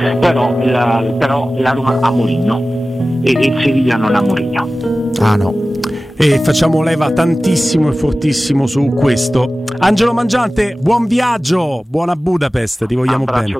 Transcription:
X:1
M:4/4
L:1/16
Q:"Swing 16ths" 1/4=81
K:B
V:1 name="Tine electric piano"
[B,,B,Gce]2 [B,,A,B,Gce]8 [B,,B,Gce]6 | z2 [Dd]4 [B,B]4 [A,A]2 [G,G]3 z | z2 [Dd]4 [B,B]2 [A,A]6 z2 | [B,,B,Gcd]16 |]
V:2 name="Tine electric piano" clef=bass
z16 | [B,,E,B,]2 z12 z2 | z2 [B,,F,B,]2 z12 | z16 |]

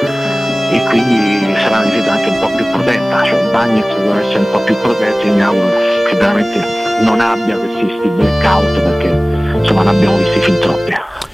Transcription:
X:1
M:6/8
L:1/16
Q:3/8=44
K:Dm
V:1 name="Violin"
e4 g2 e6 | d6 c6 | d4 f6 z2 | d4 z2 c6 |]
V:2 name="Grand piano"
^C, G, ^C G E C G, ^c C G E C | C, G, E B G E G, B E B G E | B, F B B, F B F B F B, F B | D, A, F A F A A, A F A F A |]
V:3 name="Fingered electric bass" clef=bass
z12 | z12 | z12 | D,,4 D,,2 A,,,6 |]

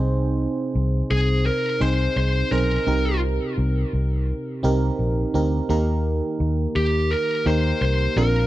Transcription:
X:1
M:4/4
L:1/16
Q:1/4=85
K:Eb
V:1 name="Lead electric guitar"
z6 A2 B2 c2 c2 B2- | B2 z12 z2 | z6 G2 B2 c2 c2 B2 |]
V:2 name="FM electric piano"
[C,CEAc]4 z6 [CEAc]2 z2 [CEAc]2 | [C,CEGB]6 z4 [CEGB]2 z2 [CEGB]2 | [E,B,EGB]6 z4 [B,EGB]2 z2 [B,,CDFB]2 |]
V:3 name="Fingered electric bass" clef=bass
C,,4 C,,2 C,,3 z C,,2 C,,2 _C,,2 | C,,4 C,,2 C,,3 z C,,2 B,,,2 D,,2 | E,,4 E,,2 E,,3 z E,,2 C,,2 B,,,2 |]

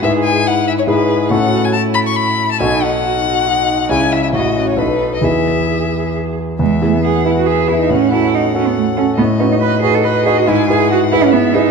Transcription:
X:1
M:3/4
L:1/16
Q:1/4=139
K:E
V:1 name="Violin"
e2 g2 f2 e c B4 | f3 g a2 b c' b3 a | g2 f8- f2 | g2 e e d3 c B3 d |
e8 z4 | e4 f4 e4 | f4 f8 | d8 d4 |
g4 f4 e4 |]
V:2 name="Cello"
G4 E4 G4 | F4 E8 | D4 F4 D4 | E4 F4 D4 |
G8- G2 z2 | G,2 A, B, G2 E F G2 E D | C2 E2 D2 C B, A,2 C2 | B,2 C D B2 G A B2 G F |
E2 G2 F2 E C B,2 D2 |]
V:3 name="Grand piano"
[G,,EGB]8 [G,,EGB]4 | [A,,CFA]12 | [B,,,DFA]12 | [C,,CEG]4 [A,,,CEF]4 [B,,,B,DA]4 |
[E,,B,EG]12 | E,,2 [B,EG]4 [B,EG]4 [B,EG]2 | A,,2 [CFA]4 [CFA]4 [CFA]2 | A,,2 [DFB]4 [DFB]4 [DFB]2 |
G,,2 [EGB]4 [EGB]4 [EGB]2 |]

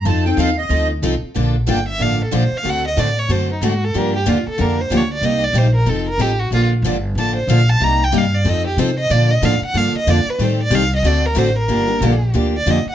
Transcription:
X:1
M:4/4
L:1/8
Q:"Swing" 1/4=186
K:Bb
V:1 name="Accordion"
a g f e2 z3 | z8 | z8 | z8 |
z8 | z8 | z8 | z8 |
z8 | z8 |]
V:2 name="Violin"
z8 | z2 g =e f A c f | ^f e d _d c E ^F A | B G F A B c _d =d |
e d c B A B G _G | F z3 a c f a | b g f d e G c e | d e f _g f e d _c |
c d f e d B c B- | B4 z d e _g |]
V:3 name="Steel-string acoustic guitar"
[F,CEA] [CEA] [F,CEA] z [F,CEA] z [F,CEA] z | [D,F,B,DA] z [D,F,B,DA] z [D,F,B,DA] z [D,F,B,DA] z | [D,A,C^FA] z [D,A,CFA] z [D,A,CFA] z [D,A,CFA] z | [D,F,B,DG] z [D,F,B,DG] z [D,F,B,DG] z [D,F,B,DG] z |
[C,G,B,EG] z [C,G,B,EG] z [F,CEA] z [F,CEA] z | [D,F,B,DA] z [D,F,B,DA] z [D,F,B,DA] z [D,F,B,DA] z | [C,G,B,EG] z [C,G,B,EG] z [F,CEA] z [F,CEA] z | [D,F,B,DA] z [D,F,B,DA] z [D,F,B,DA] z [D,F,B,DA] z |
[E,G,CGA] z [E,G,CGA] z [D,A,C^FA] z [D,A,CFA] z | [D,F,B,DG] [B,DG] [D,F,B,DG] z [D,F,B,DG] z [D,F,B,DG] z |]
V:4 name="Steel-string acoustic guitar"
[F,CEA] z [F,CEA] z [F,CEA] z [F,CEA] z | [D,F,B,DA] z [D,F,B,DA] z [D,F,B,DA] z [D,F,B,DA] z | [D,A,C^FA] z [D,A,CFA] z [D,A,CFA] z [D,A,CFA] z | [D,F,B,DG] z [D,F,B,DG] z [D,F,B,DG] z [D,F,B,DG] z |
[C,G,B,EG] z [C,G,B,EG] z [F,CEA] z [F,CEA] z | [D,F,B,DA] z [D,F,B,DA] z [D,F,B,DA] z [D,F,B,DA] z | [C,G,B,EG] z [C,G,B,EG] z [F,CEA] z [F,CEA] z | [D,F,B,DA] z [D,F,B,DA] z [D,F,B,DA] z [D,F,B,DA] z |
[E,G,CGA] z [E,G,CGA] z [D,A,C^FA] z [D,A,CFA] z | [D,F,B,DG] z [D,F,B,DG] z [D,F,B,DG] z [D,F,B,DG] z |]
V:5 name="Upright bass" clef=bass
F,,2 E,,2 D,,2 C,, z | B,,,2 G,,,2 A,,,2 B,,, z | D,,2 A,,2 ^F,,2 _A,,2 | G,,2 E,, z F,,2 D,,2 |
C,,2 B,,,2 F,,,2 A,,,2 | B,,,2 G,,,2 A,,,2 B,,,2 | C,,2 G,,2 F,,2 C,2 | B,,2 A,, z G,, z F,, z |
A,,2 C,,2 D,,2 A,,,2 | G,,,2 B,,,2 D,,2 F,, z |]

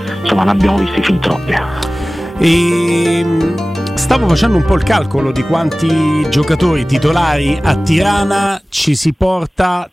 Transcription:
X:1
M:4/4
L:1/8
Q:1/4=170
K:Cdor
V:1 name="Cuban tres"
d3 B A3 G- | G6 c2 | B A2 G F G2 B | d4 z2 e2 |
d c2 B A B2 d | e4 z2 d2 |]
V:2 name="Flute"
B3 G F3 E- | E6 G2 | G F2 E D D2 G | G4 z2 c2 |
B G2 G F G2 B | c4 z2 G2 |]
V:3 name="Grand piano"
[B,Bd] [F,Ff]2 [B,Bd] [F,Ff] [B,Gd]2 [E,Ee] | [E,e]2 [G,Gc]2 [G,Gc] [G,Gc]2 [B,Bd] | z [F,Ff]2 [B,Bd]2 [B,Bd]2 [E,Ee] | [E,E]2 [G,Gc] [G,Gc]2 [E,Ee] [G,Gc] [B,Bd]- |
[B,Bd] [F,Ff]2 [B,Bd]2 [B,Bd]2 [E,Ee] | [E,e]2 [G,Gc] [G,Gc]2 [E,Ee] [G,Gc] [B,Bd] |]
V:4 name="Nylon-string guitar"
[D,F,B,DG]2 [F,B,DG] [F,B,DG] z [F,B,DG] [F,B,DG]2 | [C,E,G,G]2 [E,G,D] [E,G,DG] z [E,G,DG] [E,G,DG]2 | [D,F,B,DG]2 [F,B,DG] [F,B,DG] z [F,B,DG] [F,B,DG]2 | [C,E,G,DG]2 [E,G,DG] [E,G,DG] z [E,G,DG] [E,G,G]2 |
[D,F,B,DG]2 [F,B,DG] [F,B,DG] z [F,B,DG] [F,B,DG]2 | [C,E,G,G]2 [E,G,DG] [E,G,DG] z [E,G,DG] [E,G,DG]2 |]
V:5 name="Upright bass" clef=bass
G,,3 D,,3 C,,2- | C,,3 E,,2 F,, G,,2- | G,,3 G,,3 C,,2- | C,,3 G,,2 F,, G,,2- |
G,,3 D,,3 C,,2- | C,,3 G,,2 F,, G,,2 |]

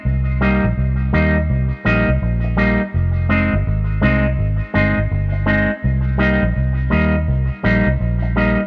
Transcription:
X:1
M:4/4
L:1/16
Q:"Swing 16ths" 1/4=83
K:Cm
V:1 name="Clean electric guitar"
z2 [G,B,E] z3 [G,B,E] z3 [G,B,E] z3 [G,B,E] z | z2 [A,CE] z3 [A,CE] z3 [A,CE] z3 [A,CE] z | z2 [G,B,E] z3 [G,B,E] z3 [G,B,E] z3 [G,B,E] z |]
V:2 name="Fingered electric bass" clef=bass
C,,3 B,,, C,,2 E,,2 C,, z B,,, C,, B,,,3 z | F,,,3 G,,, A,,,2 C,,2 A,,, z G,,, A,,, G,,,3 z | C,,3 B,,, C,,2 E,,2 C,, z B,,, C,, B,,,3 z |]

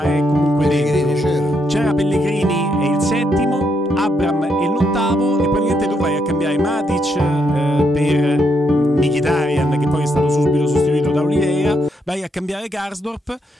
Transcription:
X:1
M:4/4
L:1/8
Q:"Swing 16ths" 1/4=101
K:D
V:1 name="Nylon-string guitar"
[D,DFA] D A F A D F A | G, D B G B D G B | G, D B G B D G B | D, D A F A D F A |
D, D A F A D F A |]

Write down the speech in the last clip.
ma è comunque Pellegrini dentro c'era. c'era Pellegrini è il settimo Abram è l'ottavo e praticamente tu vai a cambiare Matic eh, per Mkhitaryan che poi è stato subito sostituito da Oliveira vai a cambiare Karsdorp